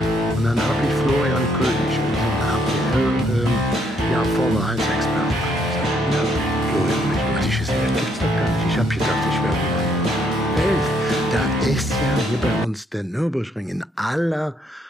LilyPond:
<<
  \new Staff \with { instrumentName = "Overdriven electric guitar" } { \clef bass \time 4/4 \key d \minor \tempo 4 = 114 <a, e a>8 <d, a,>8 <d, a, d>4 <f, c f>4 <d, a, d>4 | <d, a, d>4. <c g c'>8 <d, a,>8 <c g c'>8 r8 <a, e a>8~ | <a, e a>8 <d, a,>8 <d, a, d>4 <f, c f>4 <d, a, d>4 | <d, a, d>4. <c g c'>8 <d, a,>8 <c g c'>8 r8 <a, e a>8~ |
<a, e a>8 <d, a,>8 <d, a, d>4 <f, c f>4 <d, a, d>4 | <d, a, d>4. <c g c'>8 <d, a,>8 <c g c'>8 r8 <a, e a>8 | }
  \new Staff \with { instrumentName = "Picked electric bass" } { \clef bass \time 4/4 \key d \minor a,,8 d,,8 d,,4 f,,4 d,,4 | d,,4. c,8 d,,8 c,8 r8 a,,8~ | a,,8 d,,8 d,,4 f,,4 d,,4 | d,,4. c,8 d,,8 c,8 r8 a,,8~ |
a,,8 d,,8 d,,4 f,,4 d,,4 | d,,4. c,8 d,,8 c,8 r8 a,,8 | }
  \new DrumStaff \with { instrumentName = "Drums" } \drummode { \time 4/4 <hho bd>8 hho8 <hho sn>8 hho8 <hho bd>8 hho8 <hho sn>8 hho8 | <hho bd>8 hho8 <hho sn>8 <hho bd>8 <hho bd>8 hho8 <hho sn>8 <hho bd>8 | <hho bd>8 hho8 <hho sn>8 hho8 <hho bd>8 hho8 sn8 sn16 sn16 | <hho bd>8 hho8 <hho sn>8 <hho bd>8 <hho bd>8 hho8 <hho sn>8 <hho bd>8 |
<hho bd>8 hho8 <hho sn>8 hho8 <hho bd>8 hho8 <hho sn>8 hho8 | <hho bd>8 hho8 <hho sn>8 <hho bd>8 <hho bd>8 hho8 <hho sn>8 <hho bd>8 | }
>>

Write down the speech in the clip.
Und dann habe ich Florian König, unseren RTL, ähm, ja, Formel 1 Experten an den sag ich, Ja. Florian, Mensch, über dich ist das gibt's doch gar nicht. Ich habe gedacht, ich wäre auf einer anderen Welt. Da ist ja hier bei uns der Nürburgring in aller